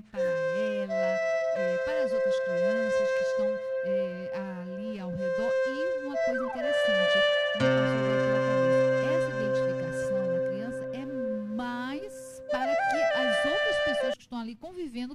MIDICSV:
0, 0, Header, 1, 3, 480
1, 0, Start_track
1, 0, Tempo, 500000
1, 13572, End_track
2, 0, Start_track
2, 0, Title_t, "Dizi"
2, 0, Program_c, 0, 73
2, 159, Note_on_c, 0, 72, 61
2, 804, Note_off_c, 0, 72, 0
2, 849, Note_on_c, 0, 76, 69
2, 1497, Note_on_c, 0, 72, 57
2, 1511, Note_off_c, 0, 76, 0
2, 2005, Note_off_c, 0, 72, 0
2, 2011, Note_on_c, 0, 72, 65
2, 3871, Note_off_c, 0, 72, 0
2, 4961, Note_on_c, 0, 72, 66
2, 5834, Note_off_c, 0, 72, 0
2, 5891, Note_on_c, 0, 76, 64
2, 6078, Note_off_c, 0, 76, 0
2, 6084, Note_on_c, 0, 91, 30
2, 6131, Note_off_c, 0, 91, 0
2, 6136, Note_on_c, 0, 88, 32
2, 6156, Note_off_c, 0, 88, 0
2, 6156, Note_on_c, 0, 86, 38
2, 6192, Note_off_c, 0, 86, 0
2, 6197, Note_on_c, 0, 84, 33
2, 6219, Note_off_c, 0, 84, 0
2, 6225, Note_on_c, 0, 81, 41
2, 6260, Note_off_c, 0, 81, 0
2, 6266, Note_on_c, 0, 79, 44
2, 6298, Note_off_c, 0, 79, 0
2, 6304, Note_on_c, 0, 76, 54
2, 6345, Note_on_c, 0, 74, 87
2, 6360, Note_off_c, 0, 76, 0
2, 7305, Note_off_c, 0, 74, 0
2, 7311, Note_on_c, 0, 72, 64
2, 10658, Note_off_c, 0, 72, 0
2, 11989, Note_on_c, 0, 74, 62
2, 12083, Note_off_c, 0, 74, 0
2, 12087, Note_on_c, 0, 79, 50
2, 12144, Note_on_c, 0, 76, 73
2, 12158, Note_off_c, 0, 79, 0
2, 12281, Note_on_c, 0, 79, 72
2, 12295, Note_off_c, 0, 76, 0
2, 12423, Note_on_c, 0, 76, 74
2, 12437, Note_off_c, 0, 79, 0
2, 12583, Note_on_c, 0, 74, 71
2, 12598, Note_off_c, 0, 76, 0
2, 13444, Note_on_c, 0, 72, 54
2, 13458, Note_off_c, 0, 74, 0
2, 13534, Note_on_c, 0, 74, 53
2, 13549, Note_off_c, 0, 72, 0
2, 13572, Note_off_c, 0, 74, 0
2, 13572, End_track
3, 0, Start_track
3, 0, Title_t, "Guzheng"
3, 0, Program_c, 1, 107
3, 7295, Note_on_c, 1, 48, 45
3, 10728, Note_off_c, 1, 48, 0
3, 13572, End_track
0, 0, End_of_file